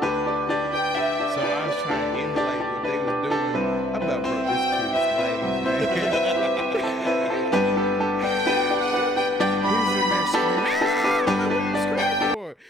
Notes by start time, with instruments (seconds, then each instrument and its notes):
0.02 grand piano D2 D3 D4 G4 B4
0.26 grand piano D4 G4 D5
0.49 grand piano D4 G4 D5
0.73 grand piano D4 G4 B4, violin section G5
0.96 grand piano D4 G4 B4, violin section E5
1.19 grand piano D4 G4 D5
1.33 violin section D5
1.43 grand piano D4 G4 B4
1.66 grand piano D4 G4 B4, violin section D5
1.90 grand piano D2 D3 D4 G4 A4
2.13 grand piano D4 G4 B4
2.36 grand piano D4 G4 D5
2.60 grand piano D4 G4 D5
2.83 grand piano D4 G4 B4
3.07 grand piano D4 G4 B4
3.30 grand piano D4 G4 A4
3.54 grand piano C2 C3 C4 E4 B4
4.01 grand piano C4 E4 B4
4.24 grand piano C4 E4 C5
4.47 grand piano C4 E4 F#4, violin section G5
4.71 grand piano C4 E4 D5
4.94 grand piano C4 E4 B4, violin section E5
5.18 grand piano C4 E4 B4
5.41 grand piano C2 C3 C4 E4 F#4, violin section E5
5.64 grand piano C4 E4 C5
5.88 grand piano C4 E4 F#4
6.12 grand piano C4 E4 B4
6.35 grand piano C4 E4 G4 B5
6.58 grand piano C4 E4 B4 G5
6.82 grand piano C4 E4 A4
7.05 grand piano C4 E4 B4 E5
7.29 grand piano C4 E4 A4
7.52 grand piano G1 G2 B3 D4 G4 B4
7.76 grand piano B3 D4 G4 A4
7.99 grand piano B3 D4 G4 A4
8.22 grand piano B3 D4 G4 D5, violin section G5
8.46 grand piano B3 D4 G4 B4
8.69 grand piano B3 D4 G4 D5
8.82 violin section F#5
8.93 grand piano B3 D4 G4 B4
9.16 grand piano B3 D4 G4 B4, violin section G5
9.39 grand piano G1 G2 B3 D4 G4 D5, violin section G5
9.63 grand piano B3 D4 G4 D5, violin section B5
9.87 grand piano B3 D4 G4 B4
10.10 grand piano B3 D4 G4 D5
10.33 grand piano B3 D4 G4 A4
10.57 grand piano B3 D4 G4 B4
10.80 grand piano B3 D4 G4 A4
11.03 grand piano B3 D4 G4 B4
11.27 grand piano G1 G2 B3 D4 G4 B4
11.50 grand piano B3 D4 G4 B4
11.73 grand piano B3 D4 G4 D5
11.97 grand piano B3 D4 G4 D5, violin section G5
12.20 grand piano B3 D4 G4 A4